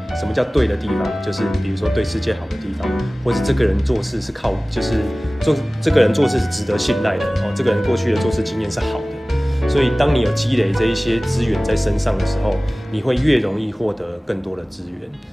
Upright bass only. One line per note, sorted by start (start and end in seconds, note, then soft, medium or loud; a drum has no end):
0.08 0.38 E2 medium
0.40 muted upright bass stroke soft
0.56 1.03 D2 medium
1.05 1.52 G2 medium
1.53 2.00 F#2 medium
2.01 2.49 E2 medium
2.50 2.97 D2 medium
2.99 3.46 B1 medium
3.47 3.94 C#2 medium
3.95 4.25 B1 medium
4.27 muted upright bass stroke soft
4.44 4.91 A1 medium
4.92 5.39 D2 medium
5.41 5.88 A2 medium
5.89 6.36 G2 medium
6.38 6.85 F2 medium
6.86 7.33 F#2 medium
7.35 7.82 G2 medium
7.84 8.30 F#2 medium
8.32 8.79 E2 medium
8.80 9.27 D2 medium
9.29 9.76 C#2 medium
9.77 10.07 B1 medium
10.09 muted upright bass stroke soft
10.25 10.72 A1 medium
10.73 11.21 G1 medium
11.22 11.69 F1 medium
11.70 12.18 F#1 medium
12.19 12.66 G1 medium
12.68 13.15 A1 medium
13.16 13.37 A#1 medium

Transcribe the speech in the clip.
什么叫对的地方？就是比如说对世界好的地方，或是这个人做事是靠，就是做这个人做事是值得信赖的哦。这个人过去的做事经验是好的，所以当你有积累这一些资源在身上的时候，你会越容易获得更多的资源。